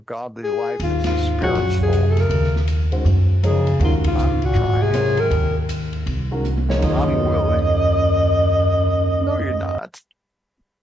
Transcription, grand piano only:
0, 0, Header, 1, 2, 480
1, 0, Start_track
1, 0, Tempo, 376884
1, 1013, Time_signature, 4, 2, 24, 8
1, 12462, End_track
2, 0, Start_track
2, 0, Title_t, "Grand piano"
2, 0, Program_c, 0, 0
2, 1803, Note_on_c, 0, 53, 64
2, 1804, Note_on_c, 0, 58, 58
2, 1810, Note_on_c, 0, 63, 57
2, 1812, Note_on_c, 0, 68, 63
2, 1818, Note_on_c, 0, 73, 67
2, 1958, Note_off_c, 0, 53, 0
2, 1958, Note_off_c, 0, 58, 0
2, 1961, Note_off_c, 0, 63, 0
2, 1962, Note_off_c, 0, 68, 0
2, 1965, Note_off_c, 0, 73, 0
2, 3715, Note_on_c, 0, 51, 54
2, 3717, Note_on_c, 0, 56, 48
2, 3721, Note_on_c, 0, 66, 53
2, 3722, Note_on_c, 0, 61, 52
2, 3725, Note_on_c, 0, 72, 57
2, 3872, Note_off_c, 0, 51, 0
2, 3873, Note_off_c, 0, 56, 0
2, 3875, Note_off_c, 0, 61, 0
2, 3875, Note_off_c, 0, 66, 0
2, 3877, Note_off_c, 0, 72, 0
2, 4366, Note_on_c, 0, 58, 51
2, 4371, Note_on_c, 0, 53, 62
2, 4373, Note_on_c, 0, 63, 57
2, 4383, Note_on_c, 0, 68, 50
2, 4384, Note_on_c, 0, 73, 58
2, 4639, Note_off_c, 0, 58, 0
2, 4642, Note_off_c, 0, 53, 0
2, 4643, Note_off_c, 0, 63, 0
2, 4647, Note_off_c, 0, 68, 0
2, 4648, Note_off_c, 0, 73, 0
2, 4847, Note_on_c, 0, 51, 58
2, 4853, Note_on_c, 0, 56, 58
2, 4859, Note_on_c, 0, 61, 53
2, 4861, Note_on_c, 0, 66, 51
2, 4869, Note_on_c, 0, 70, 65
2, 5120, Note_off_c, 0, 51, 0
2, 5123, Note_off_c, 0, 56, 0
2, 5126, Note_off_c, 0, 61, 0
2, 5127, Note_off_c, 0, 66, 0
2, 5131, Note_off_c, 0, 70, 0
2, 6291, Note_on_c, 0, 54, 53
2, 6291, Note_on_c, 0, 60, 58
2, 6294, Note_on_c, 0, 65, 54
2, 6294, Note_on_c, 0, 70, 49
2, 6300, Note_on_c, 0, 73, 65
2, 6562, Note_off_c, 0, 54, 0
2, 6562, Note_off_c, 0, 60, 0
2, 6564, Note_off_c, 0, 65, 0
2, 6564, Note_off_c, 0, 70, 0
2, 6567, Note_off_c, 0, 73, 0
2, 8036, Note_on_c, 0, 51, 56
2, 8041, Note_on_c, 0, 56, 50
2, 8041, Note_on_c, 0, 61, 57
2, 8046, Note_on_c, 0, 66, 57
2, 8049, Note_on_c, 0, 70, 60
2, 8194, Note_off_c, 0, 51, 0
2, 8196, Note_off_c, 0, 56, 0
2, 8196, Note_off_c, 0, 61, 0
2, 8199, Note_off_c, 0, 66, 0
2, 8200, Note_off_c, 0, 70, 0
2, 8515, Note_on_c, 0, 53, 62
2, 8519, Note_on_c, 0, 58, 61
2, 8522, Note_on_c, 0, 63, 61
2, 8522, Note_on_c, 0, 68, 61
2, 8533, Note_on_c, 0, 73, 76
2, 8635, Note_on_c, 0, 39, 69
2, 8663, Note_on_c, 0, 51, 57
2, 8673, Note_off_c, 0, 53, 0
2, 8675, Note_off_c, 0, 58, 0
2, 8677, Note_off_c, 0, 63, 0
2, 8677, Note_off_c, 0, 68, 0
2, 8682, Note_off_c, 0, 73, 0
2, 8693, Note_on_c, 0, 54, 58
2, 8724, Note_on_c, 0, 65, 56
2, 8755, Note_on_c, 0, 68, 56
2, 8787, Note_on_c, 0, 73, 69
2, 12462, Note_off_c, 0, 39, 0
2, 12462, Note_off_c, 0, 51, 0
2, 12462, Note_off_c, 0, 54, 0
2, 12462, Note_off_c, 0, 65, 0
2, 12462, Note_off_c, 0, 68, 0
2, 12462, Note_off_c, 0, 73, 0
2, 12462, End_track
0, 0, End_of_file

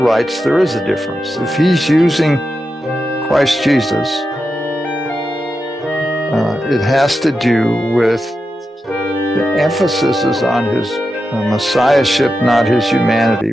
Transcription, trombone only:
0, 0, Header, 1, 2, 480
1, 0, Start_track
1, 0, Tempo, 496689
1, 1323, Time_signature, 6, 3, 24, 8
1, 5638, Tempo, 507614
1, 8518, Tempo, 499168
1, 12876, End_track
2, 0, Start_track
2, 0, Title_t, "Trombone"
2, 0, Program_c, 0, 57
2, 0, Note_on_c, 0, 58, 56
2, 584, Note_off_c, 0, 58, 0
2, 604, Note_on_c, 0, 58, 54
2, 1310, Note_off_c, 0, 58, 0
2, 1326, Note_on_c, 0, 58, 68
2, 2733, Note_off_c, 0, 58, 0
2, 2763, Note_on_c, 0, 63, 64
2, 3441, Note_off_c, 0, 63, 0
2, 3481, Note_on_c, 0, 63, 63
2, 4192, Note_on_c, 0, 65, 64
2, 4207, Note_off_c, 0, 63, 0
2, 4752, Note_off_c, 0, 65, 0
2, 4916, Note_on_c, 0, 65, 57
2, 5638, Note_on_c, 0, 67, 66
2, 5653, Note_off_c, 0, 65, 0
2, 7076, Note_off_c, 0, 67, 0
2, 7086, Note_on_c, 0, 65, 54
2, 8258, Note_off_c, 0, 65, 0
2, 8526, Note_on_c, 0, 62, 74
2, 9206, Note_off_c, 0, 62, 0
2, 9246, Note_on_c, 0, 62, 66
2, 9972, Note_on_c, 0, 60, 71
2, 9986, Note_off_c, 0, 62, 0
2, 10665, Note_off_c, 0, 60, 0
2, 10671, Note_on_c, 0, 60, 67
2, 11402, Note_on_c, 0, 62, 79
2, 11416, Note_off_c, 0, 60, 0
2, 12117, Note_off_c, 0, 62, 0
2, 12123, Note_on_c, 0, 62, 68
2, 12823, Note_off_c, 0, 62, 0
2, 12840, Note_on_c, 0, 63, 92
2, 12876, Note_off_c, 0, 63, 0
2, 12876, End_track
0, 0, End_of_file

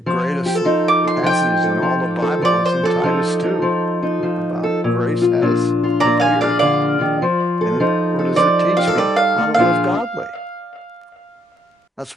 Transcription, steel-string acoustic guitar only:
0, 0, Header, 1, 2, 480
1, 0, Start_track
1, 0, Tempo, 594059
1, 44, Time_signature, 4, 2, 24, 8
1, 9597, End_track
2, 0, Start_track
2, 0, Title_t, "Steel-string acoustic guitar"
2, 0, Program_c, 0, 25
2, 50, Note_on_c, 0, 53, 76
2, 369, Note_on_c, 0, 67, 61
2, 445, Note_off_c, 0, 67, 0
2, 445, Note_on_c, 0, 69, 48
2, 521, Note_off_c, 0, 53, 0
2, 524, Note_on_c, 0, 53, 76
2, 528, Note_on_c, 0, 63, 65
2, 832, Note_off_c, 0, 69, 0
2, 842, Note_on_c, 0, 69, 57
2, 992, Note_off_c, 0, 53, 0
2, 996, Note_on_c, 0, 53, 71
2, 1312, Note_off_c, 0, 69, 0
2, 1322, Note_on_c, 0, 69, 54
2, 1471, Note_off_c, 0, 53, 0
2, 1474, Note_on_c, 0, 53, 71
2, 1786, Note_off_c, 0, 69, 0
2, 1796, Note_on_c, 0, 69, 67
2, 1943, Note_off_c, 0, 69, 0
2, 1948, Note_off_c, 0, 63, 0
2, 1955, Note_off_c, 0, 53, 0
2, 1958, Note_on_c, 0, 53, 78
2, 2290, Note_on_c, 0, 69, 62
2, 2450, Note_off_c, 0, 53, 0
2, 2454, Note_on_c, 0, 53, 75
2, 2465, Note_on_c, 0, 63, 65
2, 2756, Note_off_c, 0, 63, 0
2, 2766, Note_on_c, 0, 63, 56
2, 2922, Note_off_c, 0, 53, 0
2, 2925, Note_on_c, 0, 53, 72
2, 3243, Note_off_c, 0, 63, 0
2, 3253, Note_on_c, 0, 63, 57
2, 3413, Note_off_c, 0, 53, 0
2, 3416, Note_on_c, 0, 53, 70
2, 3731, Note_off_c, 0, 69, 0
2, 3744, Note_on_c, 0, 69, 70
2, 3874, Note_off_c, 0, 63, 0
2, 3879, Note_off_c, 0, 69, 0
2, 3912, Note_on_c, 0, 46, 71
2, 4214, Note_on_c, 0, 65, 57
2, 4369, Note_off_c, 0, 46, 0
2, 4379, Note_on_c, 0, 46, 79
2, 4386, Note_on_c, 0, 62, 62
2, 4712, Note_off_c, 0, 65, 0
2, 4715, Note_on_c, 0, 65, 55
2, 4856, Note_off_c, 0, 46, 0
2, 4876, Note_on_c, 0, 46, 71
2, 5201, Note_on_c, 0, 68, 59
2, 5348, Note_on_c, 0, 50, 66
2, 5659, Note_off_c, 0, 50, 0
2, 5663, Note_on_c, 0, 51, 65
2, 5802, Note_off_c, 0, 62, 0
2, 5806, Note_off_c, 0, 46, 0
2, 5809, Note_off_c, 0, 68, 0
2, 5819, Note_off_c, 0, 51, 0
2, 5831, Note_off_c, 0, 53, 0
2, 5834, Note_on_c, 0, 53, 79
2, 6149, Note_on_c, 0, 69, 61
2, 6292, Note_off_c, 0, 53, 0
2, 6302, Note_on_c, 0, 53, 72
2, 6304, Note_off_c, 0, 65, 0
2, 6307, Note_on_c, 0, 63, 64
2, 6606, Note_off_c, 0, 69, 0
2, 6616, Note_on_c, 0, 69, 68
2, 6753, Note_off_c, 0, 53, 0
2, 6763, Note_on_c, 0, 53, 75
2, 7088, Note_off_c, 0, 69, 0
2, 7091, Note_on_c, 0, 67, 54
2, 7169, Note_off_c, 0, 67, 0
2, 7169, Note_on_c, 0, 69, 61
2, 7243, Note_off_c, 0, 53, 0
2, 7247, Note_on_c, 0, 55, 64
2, 7567, Note_off_c, 0, 55, 0
2, 7580, Note_on_c, 0, 57, 69
2, 7719, Note_off_c, 0, 63, 0
2, 7730, Note_off_c, 0, 69, 0
2, 7737, Note_off_c, 0, 57, 0
2, 7737, Note_on_c, 0, 46, 69
2, 7744, Note_on_c, 0, 53, 63
2, 7748, Note_on_c, 0, 62, 67
2, 7758, Note_on_c, 0, 65, 60
2, 7761, Note_on_c, 0, 68, 55
2, 8020, Note_off_c, 0, 46, 0
2, 8024, Note_off_c, 0, 53, 0
2, 8025, Note_off_c, 0, 62, 0
2, 8031, Note_off_c, 0, 65, 0
2, 8031, Note_off_c, 0, 68, 0
2, 9597, End_track
0, 0, End_of_file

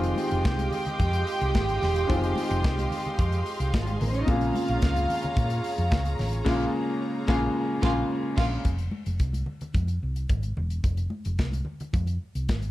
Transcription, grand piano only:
0, 0, Header, 1, 2, 480
1, 0, Start_track
1, 0, Key_signature, -4, "minor"
1, 0, Tempo, 547445
1, 1833, Time_signature, 4, 2, 24, 8
1, 11136, End_track
2, 0, Start_track
2, 0, Title_t, "Grand piano"
2, 0, Program_c, 0, 0
2, 0, Note_on_c, 0, 51, 82
2, 0, Note_on_c, 0, 56, 72
2, 0, Note_on_c, 0, 60, 74
2, 0, Note_on_c, 0, 65, 90
2, 74, Control_c, 0, 64, 127
2, 1792, Note_off_c, 0, 51, 0
2, 1796, Note_off_c, 0, 56, 0
2, 1801, Note_off_c, 0, 60, 0
2, 1806, Note_off_c, 0, 65, 0
2, 1819, Note_on_c, 0, 51, 72
2, 1828, Note_on_c, 0, 56, 73
2, 1836, Note_on_c, 0, 60, 75
2, 1843, Note_on_c, 0, 65, 96
2, 3709, Note_off_c, 0, 51, 0
2, 3714, Note_off_c, 0, 56, 0
2, 3718, Note_off_c, 0, 60, 0
2, 3721, Note_off_c, 0, 65, 0
2, 3735, Note_on_c, 0, 48, 70
2, 3746, Note_on_c, 0, 56, 72
2, 3755, Note_on_c, 0, 58, 70
2, 3763, Control_c, 0, 64, 0
2, 3763, Note_on_c, 0, 65, 87
2, 3796, Note_on_c, 0, 49, 78
2, 3800, Note_off_c, 0, 48, 0
2, 3892, Control_c, 0, 64, 127
2, 5629, Note_off_c, 0, 56, 0
2, 5633, Note_off_c, 0, 58, 0
2, 5637, Note_off_c, 0, 65, 0
2, 5638, Note_off_c, 0, 49, 0
2, 5651, Note_on_c, 0, 49, 103
2, 5659, Note_on_c, 0, 56, 104
2, 5672, Note_on_c, 0, 58, 106
2, 5675, Note_on_c, 0, 65, 105
2, 5821, Note_off_c, 0, 49, 0
2, 5825, Note_off_c, 0, 56, 0
2, 5832, Note_off_c, 0, 58, 0
2, 5834, Note_off_c, 0, 65, 0
2, 6378, Note_on_c, 0, 49, 106
2, 6385, Note_on_c, 0, 56, 100
2, 6387, Note_on_c, 0, 58, 98
2, 6387, Note_on_c, 0, 80, 101
2, 6394, Note_on_c, 0, 65, 97
2, 6544, Note_off_c, 0, 49, 0
2, 6548, Note_off_c, 0, 56, 0
2, 6549, Note_off_c, 0, 58, 0
2, 6549, Note_off_c, 0, 80, 0
2, 6553, Note_off_c, 0, 65, 0
2, 6859, Note_on_c, 0, 49, 91
2, 6861, Note_on_c, 0, 56, 92
2, 6865, Note_on_c, 0, 80, 89
2, 6868, Note_on_c, 0, 58, 93
2, 6870, Note_on_c, 0, 65, 100
2, 7024, Note_off_c, 0, 49, 0
2, 7025, Note_off_c, 0, 56, 0
2, 7028, Note_off_c, 0, 80, 0
2, 7029, Note_off_c, 0, 58, 0
2, 7030, Note_off_c, 0, 65, 0
2, 7595, Control_c, 0, 64, 0
2, 11136, End_track
0, 0, End_of_file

